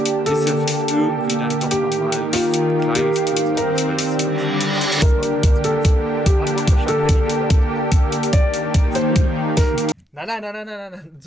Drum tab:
HH |x-x-x-o-x---x-xx|x-x-x-o-x---x-xx|x-x-x-o-x---x-xx|x-x-x-x-x---x-xx|
BD |----------------|----------------|----------------|o---o---o---o---|

HH |x-x-x-x-x---x-xx|x-x-x-x-x---x-xx|
BD |o---o---o---o---|o---o---o---o---|